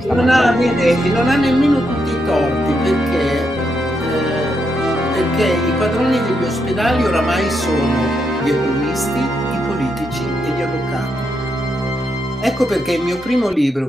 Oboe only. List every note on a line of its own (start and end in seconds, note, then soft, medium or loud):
0.11 0.98 A#4 loud
0.96 1.87 G#4 loud
1.87 2.75 D#5 loud
2.73 3.55 C#5 loud
3.58 3.96 C5 loud
3.99 4.58 A#4 loud
4.57 4.78 C5 loud
4.76 4.98 E5 loud
4.96 5.17 C#5 loud
5.16 5.95 C5 loud
5.94 6.51 A#4 loud
6.82 7.63 D#5 loud
7.61 8.43 C5 loud
8.41 8.86 G5 loud
8.84 10.10 F5 loud
10.11 10.99 F5 loud
10.97 12.66 E5 medium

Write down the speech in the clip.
sta non ha, e non ha nemmeno tutti i torti perché eh, perché i padroni degli ospedali oramai sono gli economisti, i politici e gli avvocati. Ecco perché il mio primo libro,